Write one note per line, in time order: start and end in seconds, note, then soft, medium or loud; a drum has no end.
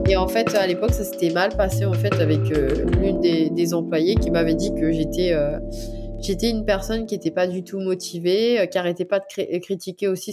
0.00 2.88 G3 medium
0.00 2.89 A#3 medium
0.00 2.09 C#4 medium
0.00 2.10 E4 medium
0.00 2.09 C#5 medium
0.06 0.26 A#1 medium
0.06 kick medium
0.06 closed hi-hat medium
0.29 closed hi-hat soft
0.47 cross-stick medium
0.47 closed hi-hat medium
0.70 closed hi-hat soft
0.88 kick medium
0.88 closed hi-hat medium
1.13 closed hi-hat soft
1.29 closed hi-hat medium
1.51 1.69 A1 medium
1.51 closed hi-hat soft
1.72 2.07 A2 medium
1.72 closed hi-hat medium
1.93 cross-stick soft
1.93 closed hi-hat soft
2.11 2.49 A2 loud
2.11 2.51 G4 medium
2.11 2.50 C#5 medium
2.11 cross-stick loud
2.11 closed hi-hat medium
2.35 closed hi-hat soft
2.54 2.90 A1 medium
2.54 2.75 E4 medium
2.54 2.75 A4 medium
2.54 closed hi-hat medium
2.75 3.14 C#4 soft
2.75 3.14 G4 soft
2.75 closed hi-hat soft
2.84 3.13 F3 medium
2.91 3.18 D1 medium
2.91 3.16 A3 medium
2.91 kick medium
2.96 3.20 C4 medium
2.96 3.19 D5 medium
3.03 3.23 E4 medium
4.08 7.27 F3 medium
4.14 6.99 D1 medium
4.14 7.33 A3 medium
4.14 kick medium
4.19 7.39 C4 medium
4.19 7.38 D5 medium
4.27 7.46 E4 medium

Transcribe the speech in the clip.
Et en fait, à l'époque, ça s'était mal passé en fait avec l'une des, des employées qui m'avait dit que j'étais j'étais une personne qui n'était pas du tout motivée, qui arrêtait pas de critiquer aussi